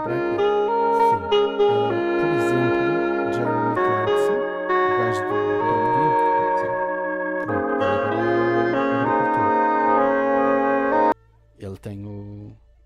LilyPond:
<<
  \new Staff \with { instrumentName = "Tenor saxophone" } { \time 12/8 \key bes \minor \tempo 4. = 65 f'8 aes'8 bes'8 bes'8 aes'8 aes'8 f'2~ f'8 ees'8 | ges'8 aes'8 r8 ges'4 aes'8 bes'2 r4 | r8 des'8 f'4 des'8 ees'4. des'4. ees'8 | }
  \new Staff \with { instrumentName = "Tonewheel organ" } { \time 12/8 \key bes \minor <aes des' bes'>1. | <ges ees' des''>1. | <bes des' aes' c''>1. | }
>>